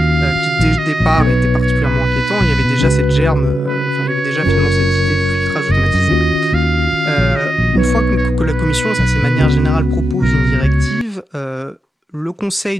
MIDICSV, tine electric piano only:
0, 0, Header, 1, 2, 480
1, 0, Start_track
1, 0, Tempo, 821918
1, 681, Time_signature, 4, 2, 24, 8
1, 6432, End_track
2, 0, Start_track
2, 0, Title_t, "Tine electric piano"
2, 0, Program_c, 0, 4
2, 0, Control_c, 0, 64, 127
2, 0, Note_on_c, 0, 51, 62
2, 0, Note_on_c, 0, 61, 53
2, 0, Note_on_c, 0, 65, 56
2, 0, Note_on_c, 0, 66, 71
2, 656, Note_off_c, 0, 51, 0
2, 662, Note_off_c, 0, 61, 0
2, 666, Note_off_c, 0, 65, 0
2, 667, Note_on_c, 0, 47, 69
2, 673, Note_off_c, 0, 66, 0
2, 681, Note_on_c, 0, 59, 60
2, 687, Control_c, 0, 64, 0
2, 693, Note_on_c, 0, 63, 63
2, 703, Note_on_c, 0, 69, 65
2, 735, Note_off_c, 0, 69, 0
2, 740, Note_on_c, 0, 71, 78
2, 788, Control_c, 0, 64, 127
2, 1615, Note_off_c, 0, 47, 0
2, 1622, Note_off_c, 0, 59, 0
2, 1628, Note_off_c, 0, 63, 0
2, 1628, Note_on_c, 0, 49, 77
2, 1638, Note_on_c, 0, 61, 77
2, 1650, Control_c, 0, 64, 0
2, 1652, Note_off_c, 0, 71, 0
2, 1652, Note_on_c, 0, 66, 73
2, 1664, Note_on_c, 0, 71, 83
2, 1762, Control_c, 0, 64, 127
2, 2575, Note_off_c, 0, 49, 0
2, 2580, Note_off_c, 0, 61, 0
2, 2587, Note_off_c, 0, 66, 0
2, 2589, Note_on_c, 0, 54, 75
2, 2593, Note_off_c, 0, 71, 0
2, 2601, Note_on_c, 0, 61, 61
2, 2607, Control_c, 0, 64, 0
2, 2611, Note_on_c, 0, 65, 65
2, 2620, Note_on_c, 0, 70, 80
2, 2727, Control_c, 0, 64, 127
2, 3535, Note_off_c, 0, 54, 0
2, 3541, Note_off_c, 0, 61, 0
2, 3547, Note_off_c, 0, 65, 0
2, 3547, Note_on_c, 0, 51, 66
2, 3552, Note_off_c, 0, 70, 0
2, 3556, Note_on_c, 0, 61, 57
2, 3568, Control_c, 0, 64, 0
2, 3569, Note_on_c, 0, 65, 58
2, 3581, Note_on_c, 0, 66, 66
2, 3665, Control_c, 0, 64, 127
2, 4495, Note_off_c, 0, 51, 0
2, 4499, Note_off_c, 0, 61, 0
2, 4506, Note_off_c, 0, 65, 0
2, 4508, Note_on_c, 0, 47, 67
2, 4512, Note_off_c, 0, 66, 0
2, 4518, Note_on_c, 0, 59, 68
2, 4528, Control_c, 0, 64, 0
2, 4531, Note_on_c, 0, 63, 67
2, 4540, Note_on_c, 0, 71, 74
2, 4638, Control_c, 0, 64, 127
2, 5455, Note_off_c, 0, 47, 0
2, 5460, Note_off_c, 0, 59, 0
2, 5463, Note_on_c, 0, 49, 73
2, 5467, Note_off_c, 0, 63, 0
2, 5472, Note_off_c, 0, 71, 0
2, 5476, Note_on_c, 0, 61, 69
2, 5488, Control_c, 0, 64, 0
2, 5489, Note_on_c, 0, 66, 69
2, 5500, Note_on_c, 0, 59, 85
2, 5607, Control_c, 0, 64, 127
2, 6412, Note_off_c, 0, 49, 0
2, 6419, Note_off_c, 0, 61, 0
2, 6426, Note_off_c, 0, 66, 0
2, 6431, Note_off_c, 0, 59, 0
2, 6432, End_track
0, 0, End_of_file